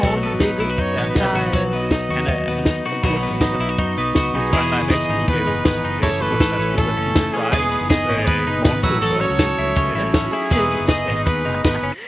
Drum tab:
CC |--------|--------|x-------|x-------|
RD |--------|--------|--------|--x-x-x-|
HH |xoxoxoxo|xoxoxoxo|-oxoxoxo|-opopopo|
SD |--o---o-|--o---o-|--o---o-|--o---o-|
BD |o-o-o-o-|o-o-o-o-|o-o-o-o-|o-o-o-o-|

CC |--------|--------|--------|--------|
RD |x-x-x-x-|x-x-x-x-|x-x-x-x-|x-x-x-x-|
HH |popopopo|popopopo|popopopo|popopopo|
SD |--o---o-|--o---o-|--o---o-|--o---o-|
BD |o-o-o-o-|o-o-o-oo|--o-o-o-|o-o-o-o-|